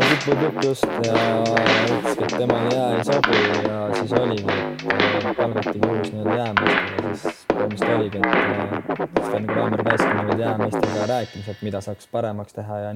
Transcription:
0.11 finger snap
0.21 closed hi-hat
0.32 F#1, kick
0.62 closed hi-hat
0.83 E1, kick
1.04 F#1, closed hi-hat
1.15 kick, snare
1.46 closed hi-hat
1.57 finger snap
1.66 G#1, snare
1.78 E1
1.87 B1, closed hi-hat
2.19 E1
2.29 closed hi-hat
2.40 E1
2.50 kick
2.71 closed hi-hat
3.03 E1
3.12 closed hi-hat
3.24 E1, finger snap
3.33 snare
3.44 finger snap
3.54 closed hi-hat
3.65 kick
3.86 G#1
3.96 closed hi-hat
4.17 F#1, kick
4.37 G#1, closed hi-hat
4.49 kick, snare
4.79 closed hi-hat
4.90 finger snap
5.00 A1, snare
5.11 F#1
5.21 C#2, closed hi-hat
5.53 F#1
5.62 closed hi-hat
5.74 F#1
5.83 kick
6.04 closed hi-hat
6.46 closed hi-hat
6.57 F#1, finger snap
6.67 snare
6.78 finger snap
6.87 closed hi-hat
6.99 F#1, kick
7.29 closed hi-hat
7.50 A1, kick
7.71 B1, closed hi-hat
7.82 kick, snare
8.12 closed hi-hat
8.24 finger snap
8.33 C#2, snare
8.44 A1
8.54 E1, closed hi-hat
8.86 A1
8.96 closed hi-hat
9.07 A1
9.17 kick
9.37 closed hi-hat
9.49 snare
9.69 E1
9.79 closed hi-hat
9.90 finger snap, closed hi-hat
10.00 snare
10.11 E1, finger snap
10.21 closed hi-hat
10.32 kick
10.42 A1
10.62 closed hi-hat
10.83 F#1, kick, crash

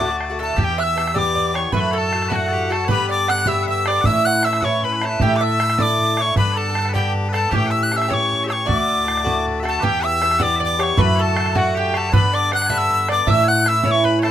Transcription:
Already playing: D2 D5 D6
0.00 D3 A3 F#4, bodhran
0.10 D3 A3 F#4
0.21 bodhran
0.30 D3 A3 F#4
0.39 A2 D3 A3 F#4 A4 A5
0.56 E2 G2 E3 B3 G4, bodhran
0.60 A5
0.64 G5
0.78 E5 F#6
0.83 E6
0.95 G2 E3 B3 G4, bodhran
1.07 bodhran
1.14 G2 E3 B3 G4 D5, bodhran
1.18 D6
1.35 D5, bodhran
1.54 E3 B3 G4 C#5 C#6, bodhran
1.72 F#2 A2 D3 A3 F#4 B4 C#6, bodhran
1.80 B5
1.92 A4 C#5 B5
1.96 A4 A5
2.12 A2 D3 A3 F#4, bodhran
2.22 bodhran
2.29 A2 D3 A3 F#4 B4 A5, bodhran
2.33 F#4 F#5
2.48 A4
2.52 G4, bodhran
2.70 D3 A3 F#4 A4 A5, bodhran
2.85 G2 B4 C#5, bodhran
2.90 G2 D3 B3 G4 B5
3.09 D5 D6
3.28 G2 D3 B3 G4 F#5 F#6, bodhran
3.38 bodhran
3.46 G2 D3 B3 G4 E5 E6, bodhran
3.63 E5 F#5, bodhran
3.68 E5 E6
3.86 D3 B3 G4 D5 D6, bodhran
4.01 A2 F#5, bodhran
4.05 A2 E3 C#4 E4 E5 E6
4.25 F#5 F#6
4.43 A2 E3 C#4 E4 E5 E6, bodhran
4.53 bodhran
4.61 E3 C#4 E4 C#5 F#5 C#6, bodhran
4.65 A2
4.83 B4 B5, bodhran
4.93 B4 C#5
5.02 E3 C#4 E4 A4 A5, bodhran
5.06 B4 C#5
5.20 A2 D3 A3 E4 G4 G5, bodhran
5.36 F#5 D6
5.41 E5 E6
5.60 A2 D3 A3 E4, bodhran
5.70 bodhran
5.79 A2 D3 A3 E4 D5 D6, bodhran
5.99 bodhran
6.17 D3 A3 E4 C#5, bodhran
6.22 C#6
6.36 G2 D3 B3 D4 B4 B5, bodhran
6.53 A4 C#5
6.57 A4 A5
6.69 A4
6.74 G2 D3 B3 D4, bodhran
6.82 A4, bodhran
6.90 G4 B4
6.94 G2 D3 B3 D4 G4 G5, bodhran
7.15 bodhran
7.29 D4 B4
7.33 D3 B3 A4 A5, bodhran
7.51 A2 E3 C#4 G4 A5, bodhran
7.56 G5
7.67 F#5
7.71 E5 E6
7.83 F#6
7.91 A2 E3 C#4 G4 F#5, bodhran
7.96 E5 E6
8.02 bodhran
8.08 A2 E3 C#4 G4 C#5 E6, bodhran
8.14 C#6
8.33 bodhran
8.44 G4 E5
8.48 E3 C#4 C#5 E6, bodhran
8.52 C#6
8.65 D2 A2 D3 A3 F#4 D5 D6, bodhran
9.05 A2 D3 A3 F#4, bodhran
9.17 bodhran
9.24 A2 D3 A3 F#4, bodhran
9.47 bodhran
9.60 A3 F#4 A4 E5
9.65 D3 A5, bodhran
9.80 E2 G2 E3 B3 G4 B4, bodhran
9.84 G5
10.00 E5 F#5
10.06 E6
10.21 G2 E3 B3 G4 E5, bodhran
10.31 bodhran
10.39 G2 E3 B3 G4 D5 F#5, bodhran
10.43 D6
10.56 D5 E5
10.61 D6, bodhran
10.79 E3 B3 G4 C#5, bodhran
10.83 C#6
10.97 F#2 A2 D3 A3 F#4 B4, bodhran
11.01 B5
11.16 A4 C#5
11.20 A4 A5
11.36 A2 D3 A3 F#4, bodhran
11.46 bodhran
11.55 A2 D3 A3 F#4 F#5, bodhran
11.75 G4, bodhran
11.79 G5
11.94 D3 A3 F#4 A4 A5, bodhran
12.10 G2 D3 B3 D4 B4 C#5, bodhran
12.15 B5
12.33 D5 D6
12.51 G2 D3 B3 D4 F#5 F#6, bodhran
12.62 bodhran
12.66 D4 E5 G#5, bodhran
12.71 G2 D3 B3 F#6
12.78 E6
12.90 bodhran
13.08 D3 B3 D4 D5 D6, bodhran
13.27 A2 E3 C#4 E4 E5 E6, bodhran
13.44 F#5 G#5
13.48 F#5 F#6
13.65 E3 C#4 E5 G#5 E6, bodhran
13.69 E4
13.84 A2 E3 C#4 E4 C#5 E6, bodhran
13.91 C#6
14.04 B4 B5, bodhran
14.19 A4 C#5 A5, bodhran
14.24 E3 C#4 E4

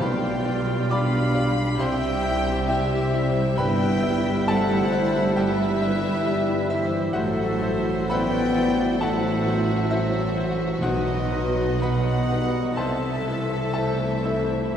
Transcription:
Already playing: G3 G4
0.00 B1 B2 G3 B3 F4 B4 D5 F5 G5 B5
0.44 G3 F4 D5
0.90 G3 D4 F4 D5 F5 B5 D6
1.34 G3 F4 D5
1.78 C2 C3 G3 C4 E4 G4 C5 E5 G5 C6
2.22 G3 E4 E5
2.67 G3 E4 G4 C5 E5 G5
3.12 G3 E4 E5
3.57 G1 G2 G3 B3 E4 B4 E5 G5 B5
4.02 G3 E4 E5
4.47 G3 A3 E4 A4 C5 E5 F#5 A5
4.92 G3 E4 E5
5.36 G2 G3 G4 B4 E5 G5
5.81 G3 E4 E5
6.26 G3 E4 E5
6.69 E3 G3 E4 G4 C5 E5
7.13 A1 A2 F#3 E4 F#4 A4 C5 E5 F#5
7.62 F#3 E4 C5
8.09 F#3 B3 E4 B4 C5 D5 F#5 G5 B5
8.57 F#3 E4 C5
9.01 A2 F#3 A3 A4 C5 E5 F#5 A5
9.47 F#3 E4 C5
9.89 E3 F#3 E4 A4 C5 E5
10.35 F#3 E4 C5
10.81 B1 B2 F#3 D#4 F#4 B4 D#5 F#5
11.31 F#3 D#4 B4
11.80 F#3 B3 D#4 B4 D#5 F#5 B5
12.30 F#3 G3 D#4 B4
12.76 C2 C3 E3 A3 C4 E4 A4 C5 E5 A5 C6
13.27 A3 E4 E5
13.74 A3 E4 A4 C5 E5 A5
14.25 A3 E4 E5

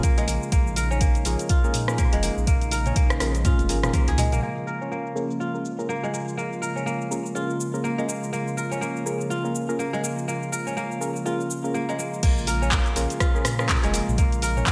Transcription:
Already playing: C#3 F3 G#3 A#3 C#4 F4 G#4 A#4
0.03 A#3, kick, closed hi-hat, shaker
0.18 G#3 A#3 C#4 F4 G#4 A#4, closed hi-hat, shaker
0.27 A#1 A#3, open hi-hat, shaker
0.43 shaker
0.52 A#1 A#3 D#4, kick, closed hi-hat, shaker
0.67 shaker
0.76 A#4, open hi-hat, shaker
0.91 C#4, shaker
1.01 A#3, kick, closed hi-hat, shaker
1.15 closed hi-hat, shaker
1.25 A#1 A#3 C#4 F4 G#4 A#4, open hi-hat, shaker
1.39 closed hi-hat, shaker
1.49 F4, kick, closed hi-hat, shaker
1.64 A#3 C#4 F4 G#4 A#4, shaker
1.74 A#2, open hi-hat, shaker
1.88 A#3 C#4 F4 G#4 A#4, cross-stick, shaker
1.98 A#3, kick, closed hi-hat, shaker
2.13 F1 G#3, closed hi-hat, shaker
2.23 A#3, open hi-hat, shaker
2.37 A#1, shaker
2.47 A#3, kick, closed hi-hat, shaker
2.62 closed hi-hat, shaker
2.71 A#4, open hi-hat, shaker
2.86 C#4, closed hi-hat, mid tom, shaker
2.96 A#3, kick, closed hi-hat, shaker
3.10 cross-stick, closed hi-hat, shaker
3.20 A#1 A#3 C#4 F4 G#4 A#4, cross-stick, open hi-hat, shaker
3.35 closed hi-hat, shaker
3.45 A#2 A#3 C#4 F4 G#4 A#4, kick, closed hi-hat, mid tom, high tom, shaker
3.59 F1, closed hi-hat, high tom, shaker
3.69 G#1 A#3 C#4 F4 G#4 A#4, open hi-hat, shaker
3.83 F1 A#3 C#4 F4 G#4 A#4, cross-stick, closed hi-hat, mid tom, shaker
3.94 A#3, kick, closed hi-hat, mid tom, shaker
4.08 C#2 G#4, closed hi-hat, shaker
4.18 G#3, mid tom, open hi-hat, shaker
4.32 A#1 A#3, closed hi-hat, mid tom, shaker
4.43 C#3 F3 G#3 A#3 F4, shaker
4.57 shaker
4.67 A#4, shaker
4.81 C#4, shaker
4.92 A#3, shaker
5.06 shaker
5.16 A#3 C#4 F4 G#4 A#4, shaker
5.31 shaker
5.40 F4, shaker
5.54 A#3 C#4 F4 G#4 A#4, shaker
5.65 shaker
5.79 A#3 C#4 F4 G#4 A#4, shaker
5.89 A#3, shaker
6.03 G#3, shaker
6.13 A#3, shaker
6.28 shaker
6.37 A#3, shaker
6.53 shaker
6.62 A#4, shaker
6.76 C#4, shaker
6.86 A#3, shaker
7.01 shaker
7.11 A#3 C#4 F4 G#4 A#4, shaker
7.26 shaker
7.35 A#3 C#4 F4 G#4 A#4, shaker
7.50 shaker
7.60 shaker
7.74 A#3 C#4 F4 G#4 A#4, shaker
7.84 A#3, shaker
7.98 G#3 A#3 C#4 F4 G#4 A#4, shaker
8.08 A#3, shaker
8.23 shaker
8.33 A#3, shaker
8.48 shaker
8.57 A#4, shaker
8.71 C#4, shaker
8.81 A#3, shaker
8.96 shaker
9.06 A#3 C#4 F4 G#4 A#4, shaker
9.21 shaker
9.30 F4, shaker
9.44 A#3 C#4 F4 G#4 A#4, shaker
9.55 shaker
9.69 A#3 C#4 F4 G#4 A#4, shaker
9.79 A#3, shaker
9.93 G#3, shaker
10.03 A#3, shaker
10.18 shaker
10.28 A#3, shaker
10.43 shaker
10.52 A#4, shaker
10.67 C#4, shaker
10.77 A#3, shaker
10.91 shaker
11.01 A#3 C#4 F4 G#4 A#4, shaker
11.16 shaker
11.25 A#3 C#4 F4 G#4 A#4, shaker
11.41 shaker
11.50 shaker
11.64 A#3 C#4 F4 G#4 A#4, shaker
11.74 A#3, shaker
11.88 G#3 A#3 C#4 F4 G#4 A#4, shaker
11.99 A#3, shaker
12.14 shaker
12.23 A#1 C#3 F3 G#3 A#3 F4, kick, closed hi-hat, crash, shaker
12.38 shaker
12.47 A#4, open hi-hat, shaker
12.62 C#4, shaker
12.72 A#3, kick, clap, closed hi-hat, shaker
12.86 closed hi-hat, shaker
12.96 A#1 A#3 C#4 F4 G#4 A#4, open hi-hat, shaker
13.10 closed hi-hat, shaker
13.20 F4, kick, cross-stick, closed hi-hat, shaker
13.35 A#3 C#4 F4 G#4 A#4, shaker
13.45 A#2, cross-stick, open hi-hat, shaker
13.59 A#3 C#4 F4 G#4 A#4, cross-stick, shaker
13.69 A#3, kick, clap, closed hi-hat, shaker
13.84 F1 G#3, closed hi-hat, shaker
13.94 A#3, open hi-hat, shaker
14.08 A#1, mid tom, shaker
14.18 A#3, kick, closed hi-hat, shaker
14.32 closed hi-hat, shaker
14.42 A#4, open hi-hat, shaker
14.57 C#4, mid tom, shaker
14.67 A#3, kick, clap, closed hi-hat, shaker

